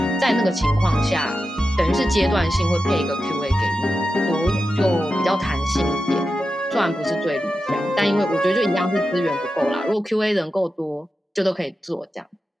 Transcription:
Already playing: F#3 A#3 C#4 D#4 F#4 A#5
0.29 F#3 A#3 C#4 D#4 F#4
0.61 G#1 C6
0.80 C#6
0.91 G#3 A#3 C4 D#4 G#4 D#6
1.18 F#6
1.24 G#3 A#3 C4 D#4 G#4 F6
1.43 D#6
1.58 C#2 C#6
1.77 C6
1.88 F3 G#3 C#4 F4 G#4
1.93 A#5
2.06 C#2
2.21 D#2 F3 G#3 C#4 F4 G#4 G#5
2.39 F2 C6
2.54 F#2 C#6
2.85 G#3 A#3 C#4 F#4 G#4
2.89 D#6
3.19 G#3 A#3 C#4 F#4 G#4 C#6
3.50 G2 A#5
3.82 G3 A#3 C#4 D#4 G4
4.14 G3 A#3 C#4 D#4 G4
4.33 C#6
4.47 G#2 D#6
4.69 F6
4.78 F#3 G#3 C4 D#4 F#4 F#6
5.00 D#6
5.11 F#3 G#3 C4 D#4 F#4 C6
5.29 C6
5.42 C#2 C#6
5.75 F3 G#3 C#4 F4 G#4
6.08 F3 G#3 C#4 F4 G#4
6.25 G#4
6.40 C#5
6.70 G#3 C#4 E4 G#4 E5
7.03 G#3 C#4 E4 G#4 D#5
7.34 D5
7.66 D3 A#3 D4 F4 G#4 C5
8.00 D3 A#3 D4 F4 G#4 A#4
8.15 G#4
8.32 C#5
8.63 A#3 C#4 D#4 G4 F5
8.95 A#3 C#4 D#4 G4 D#5
9.12 C#5
9.26 B4
9.44 C#5
9.58 B3 D4 E4 D5
9.63 G#4
9.77 E5

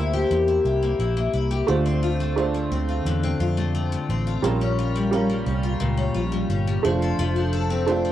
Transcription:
Already playing: D2 C3 A#3 E4 G4 C5
0.13 G4
0.30 E2 C3
0.48 E4
0.65 C2 G4
0.83 A#3
0.99 A#1 E4
1.17 A#3
1.33 C2 E4
1.51 G4
1.67 D2 D3 A3 D4 F4 C5
1.86 C4
2.03 F4
2.20 A3
2.36 A3 C4 D4 F4 C5
2.54 A3
2.71 D2 C4
2.89 F4
3.05 E2 D3
3.24 C4
3.40 F2 F4
3.57 A3
3.75 C4
3.92 A3
4.09 A1 C4
4.27 F4
4.42 A#1 A#2 G3 C#4 F4 A#4
4.61 C#4
4.79 F4
4.96 G3
5.11 G3 C#4 F4 A#4
5.30 G3
5.47 C2 C#4
5.64 F4
5.80 C#2 A#2
5.98 C#4
6.15 A#1 F4
6.32 G3
6.49 G1 C#4
6.67 G3
6.83 F1 F3 A3 D4 F4 C5
7.02 A4
7.19 F1 F3
7.36 D4
7.53 A4
7.70 C4
7.87 A3 D4 F4 C5
8.05 C4

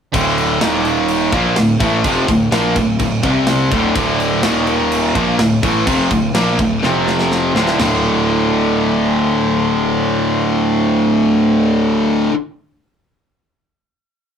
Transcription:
0.14 D1 D2 A2 D3, kick, crash
0.38 crash
0.60 D#1 D#2 A#2 D#3, snare, crash
0.85 crash
1.08 crash
1.32 A#1 A#2 F3 A#3, kick, crash
1.56 D1 D2 A2, snare, crash
1.79 A1 A2 E3 A3, kick, crash
2.03 F1 F2 C3 F3, kick, crash
2.28 D1 D2 A2, kick, crash
2.51 A#1 A#2 F3 A#3, snare, crash
2.76 D1 D2 A2, kick, crash
2.99 D1 D2 A2, kick, crash
3.23 C2 C3 G3 C4, kick, crash
3.47 snare, crash
3.71 D1 D2 A2 D3, kick, crash
3.94 D1 D2 A2 D3, kick, crash
4.20 crash
4.42 D#1 D#2 A#2 D#3, snare, crash
4.67 crash
4.92 crash
5.15 A#1 A#2 F3 A#3, kick, crash
5.38 D1 D2 A2, snare, crash
5.63 A1 A2 E3 A3, kick, crash
5.86 F1 F2 C3 F3, kick, crash
6.10 D1 D2 A2, kick, crash
6.34 A#1 A#2 F3 A#3, snare, crash
6.58 D1 D2 A2, kick, crash
6.82 F1 F2 C3 F3, snare
7.08 snare
7.19 snare
7.32 snare
7.54 D1 D2 A2 D3, snare
7.67 snare
7.77 D1 D2 A2 D3, snare, floor tom, crash

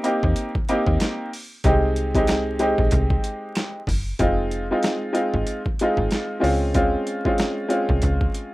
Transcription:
0.04 A#3 C4 D#4 G4, closed hi-hat
0.23 D#2, kick
0.36 closed hi-hat
0.55 kick
0.69 A#3 C4 D#4 G4, closed hi-hat
0.87 D#2, kick
1.00 finger snap, snare, closed hi-hat
1.33 open hi-hat
1.64 C2 G#3 C4 D#4 G4, kick, closed hi-hat
1.96 closed hi-hat
2.15 G#3 C4 D#4 G4, kick, closed hi-hat
2.27 finger snap, snare, closed hi-hat
2.59 G#3 C4 D#4 G4, closed hi-hat
2.78 A#1, kick
2.91 C2, kick, closed hi-hat
3.10 kick
3.24 closed hi-hat
3.55 finger snap, snare, closed hi-hat
3.87 F#1, kick, open hi-hat
4.19 F1 G#3 C4 D#4 F4, kick, closed hi-hat
4.51 closed hi-hat
4.71 G#3 C4 D#4 F4
4.83 snare, closed hi-hat
5.13 G#3 C4 D#4 F4, closed hi-hat
5.34 G#1, kick
5.47 closed hi-hat
5.66 kick
5.79 G#3 C4 D#4 F4, closed hi-hat
5.97 G#1, kick
6.11 snare, closed hi-hat
6.40 C#2 G#3 C4 C#4 F4
6.44 open hi-hat
6.74 G#3 C4 C#4 F4, kick, closed hi-hat
7.07 closed hi-hat
7.25 G#3 C4 C#4 F4, kick
7.38 snare, closed hi-hat
7.68 G#3 C4 C#4 F4, closed hi-hat
7.89 C2, kick
8.02 C#2, kick, closed hi-hat
8.21 kick
8.35 closed hi-hat

